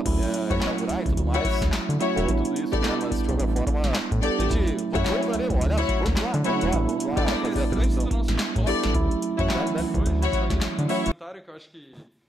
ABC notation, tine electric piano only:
X:1
M:4/4
L:1/16
Q:"Swing 16ths" 1/4=108
K:D
V:1 name="Tine electric piano"
[F,A,CE]2 z [F,A,CE]4- [F,A,CE] z6 [F,A,CF] z | [G,B,DE]2 z [G,B,DE]4- [G,B,DE] z6 [G,B,DG] z | [F,A,CE]2 z [F,A,CE]4- [F,A,CE] z6 [F,A,CE] z | [G,B,DE]2 z [G,B,DE]4- [G,B,DE] z6 [G,B,DE] z |
[F,A,CE]2 z [E,F,A,CE]4- [E,F,A,CE] z6 [F,A,CE] z |]